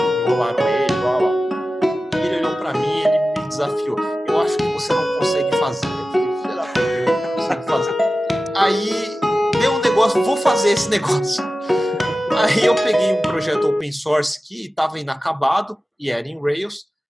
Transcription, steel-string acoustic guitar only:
0.00 0.29 A#4 medium
0.29 0.60 B4 medium
0.60 0.90 G#4 medium
0.90 1.83 F#4 medium
1.83 1.91 E4 medium
2.13 2.44 D#4 medium
2.44 2.52 F#4 medium
2.75 4.28 G#4 medium
4.29 4.59 F#4 medium
4.60 4.90 G#4 medium
4.91 5.22 B4 medium
5.22 5.52 C#5 medium
5.53 5.61 A#4 medium
5.85 6.79 G#4 medium
6.77 7.08 F#4 medium
7.08 7.38 E4 medium
7.39 7.47 G#4 medium
7.69 9.23 A#4 medium
9.23 9.54 G#4 medium
9.55 9.85 A#4 medium
9.85 10.15 B4 medium
10.15 10.46 C#5 medium
10.46 10.75 A#4 medium
11.69 11.98 A#4 medium
12.01 12.31 B4 medium
12.32 12.40 C#5 medium
12.64 12.94 D#5 medium
12.94 13.22 B4 medium

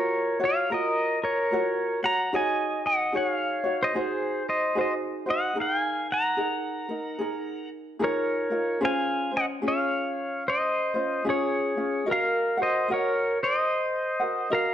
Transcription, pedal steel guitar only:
0.00 0.38 A#4 medium
0.00 0.43 C#5 medium
0.44 0.70 C#5 medium
0.44 0.74 F5 medium
0.72 1.19 A#4 medium
0.72 1.25 D#5 medium
1.24 1.99 A#4 medium
1.24 2.06 C#5 medium
2.04 2.31 F#5 medium
2.04 2.35 A#5 loud
2.35 2.81 D#5 medium
2.35 2.86 G#5 loud
2.86 3.13 D#5 medium
2.86 3.16 F#5 medium
3.16 3.77 C#5 medium
3.16 3.28 F#5 medium
3.28 3.83 F5 medium
3.83 3.95 C5 medium
3.83 3.97 D#5 medium
3.96 4.43 G#4 medium
3.96 4.48 C5 medium
4.49 4.76 C5 medium
4.49 4.79 D#5 medium
4.79 4.92 C5 medium
4.79 4.94 D#5 medium
5.30 5.57 D#5 medium
5.30 5.60 F#5 medium
5.60 6.06 F5 medium
5.60 5.80 G5 loud
5.80 6.12 G#5 loud
6.12 7.69 F#5 medium
6.12 7.70 A#5 medium
8.04 8.80 A#4 medium
8.04 8.86 C#5 medium
8.85 9.31 F5 medium
8.85 9.36 G#5 loud
9.37 9.45 D#5 medium
9.37 9.45 F#5 loud
9.68 10.43 C#5 medium
9.68 10.49 F5 medium
10.48 11.24 C5 medium
10.48 11.31 D#5 medium
11.29 12.05 G#4 medium
11.29 12.12 C#5 medium
12.11 12.57 A#4 medium
12.11 12.62 F5 loud
12.62 12.88 C5 medium
12.62 12.92 D#5 medium
12.92 13.38 A#4 medium
12.92 13.43 C#5 medium
13.43 14.49 C5 medium
13.43 14.54 D#5 loud
14.53 14.73 A#4 medium
14.53 14.73 F5 medium

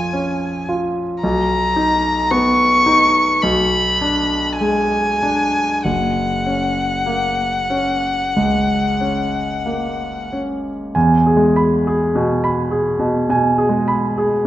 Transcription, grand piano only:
0.00 1.26 F2 soft
0.00 0.69 F4 soft
0.13 1.02 C#4 soft
0.69 1.24 F4 soft
1.23 3.38 B1 soft
1.76 2.63 D#4 soft
2.31 3.20 B3 soft
2.86 3.42 D#4 soft
3.43 5.81 B1 soft
4.01 4.99 D4 soft
4.61 5.60 G#3 soft
5.23 5.84 D4 soft
5.85 8.33 F#1 soft
6.46 7.46 C#4 soft
7.06 8.10 A#3 soft
7.70 8.75 C#4 soft
8.36 9.42 C#2 soft
9.01 10.06 C#4 soft
9.65 10.70 A#3 soft
10.32 10.95 C#4 soft
10.95 13.26 E2 soft
10.95 11.43 G#5 soft
11.26 11.74 G#4 soft
11.37 11.99 G#3 soft
11.56 12.03 B5 soft
11.87 12.33 G#4 soft
12.15 12.61 B2 soft
12.44 12.89 B5 soft
12.71 13.18 G#4 soft
12.99 13.28 B2 soft
13.29 13.92 B2 soft
13.29 13.77 G#5 soft
13.58 14.05 G#4 soft
13.69 14.30 G#3 soft
13.88 14.34 B5 soft
14.18 14.47 G#4 soft

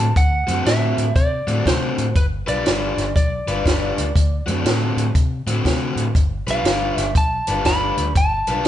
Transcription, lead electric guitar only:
0.00 0.17 A5 medium
0.17 0.63 F#5 medium
0.67 1.13 E5 medium
1.16 1.67 D5 medium
1.67 2.16 C5 medium
2.17 2.25 B4 medium
2.49 3.15 D5 medium
3.16 5.12 D5 medium
6.51 6.94 F5 medium
6.94 7.13 E5 medium
7.18 7.68 A5 medium
7.66 8.12 B5 medium
8.17 8.67 A5 medium

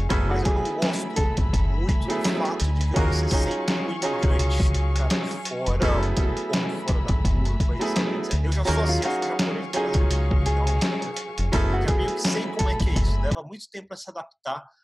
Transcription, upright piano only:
0.09 1.76 F#3 loud
0.09 1.77 A3 medium
0.09 1.77 B3 medium
0.09 1.77 E4 medium
0.09 1.77 G#4 loud
2.08 2.56 F#3 medium
2.08 2.56 A3 medium
2.08 2.57 B3 medium
2.08 2.57 E4 medium
2.08 2.57 G#4 loud
2.94 3.28 F#3 loud
2.94 3.28 C#4 medium
2.94 3.29 D#4 medium
2.94 3.29 F4 medium
2.94 3.29 G#4 loud
3.32 3.83 F#3 medium
3.32 3.83 C#4 medium
3.32 3.84 D#4 medium
3.32 3.84 F4 medium
3.32 3.84 G#4 loud
4.02 5.36 F#3 loud
4.02 5.36 C#4 medium
4.02 5.37 D#4 medium
4.02 5.37 F4 medium
4.02 5.37 G#4 loud
5.81 7.48 F#3 loud
5.81 7.48 A3 medium
5.81 7.48 B3 medium
5.81 7.49 E4 medium
5.81 7.49 G#4 loud
7.79 8.28 F#3 medium
7.79 8.28 A3 medium
7.79 8.28 B3 medium
7.79 8.29 E4 medium
7.79 8.29 G#4 loud
8.65 9.00 F#3 loud
8.65 9.00 C#4 medium
8.65 9.00 D#4 medium
8.65 9.01 F4 medium
8.65 9.01 G#4 loud
9.03 9.54 F#3 medium
9.03 9.55 C#4 medium
9.03 9.55 D#4 medium
9.03 9.56 G#4 medium
9.03 9.55 F5 medium
9.73 11.07 F#3 loud
9.73 11.08 C#4 medium
9.73 11.08 D#4 medium
9.73 11.08 F4 medium
9.73 11.08 G#4 loud
11.52 13.19 F#3 loud
11.52 13.19 A3 medium
11.52 13.20 B3 medium
11.52 13.20 E4 medium
11.52 13.20 G#4 loud

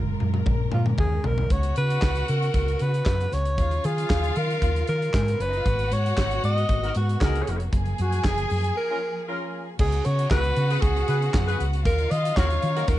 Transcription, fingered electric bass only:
0.00 0.15 F#1 medium
0.22 0.41 F#2 loud
0.47 0.66 A#1 medium
0.73 0.93 A#2 medium
0.99 1.18 D#2 medium
1.25 1.45 B1 medium
1.51 1.70 C#2 loud
1.78 1.97 C#3 loud
2.03 2.22 C#2 medium
2.29 2.49 C#3 medium
2.55 2.74 C#2 medium
2.81 3.01 C#3 medium
3.06 3.26 F#2 medium
3.33 3.58 C#2 medium
3.58 3.78 D#2 medium
3.85 4.04 D#3 medium
4.10 4.30 D#2 loud
4.37 4.56 D#3 loud
4.62 4.82 D#2 loud
4.89 5.08 D#3 loud
5.14 5.34 G#2 loud
5.40 5.59 F#1 medium
5.66 5.93 G#1 loud
5.92 6.11 G#2 medium
6.18 6.37 G#1 medium
6.44 6.63 G#2 medium
6.69 6.89 G#1 medium
6.96 7.15 G#2 medium
7.22 7.41 C#2 medium
7.48 7.67 F1 loud
7.73 7.92 F#1 loud
7.99 8.19 F#2 loud
8.25 8.44 F#1 loud
8.51 8.70 F#2 medium
9.80 9.99 C#2 loud
10.06 10.25 C#3 loud
10.31 10.51 C#2 loud
10.57 10.76 C#3 loud
10.83 11.02 C#2 loud
11.09 11.28 C#3 loud
11.35 11.54 F#2 loud
11.60 11.86 C#2 loud
11.86 12.05 D#2 loud
12.11 12.31 D#3 loud
12.38 12.57 D#2 medium
12.63 12.83 D#3 loud
12.88 12.98 D#2 loud

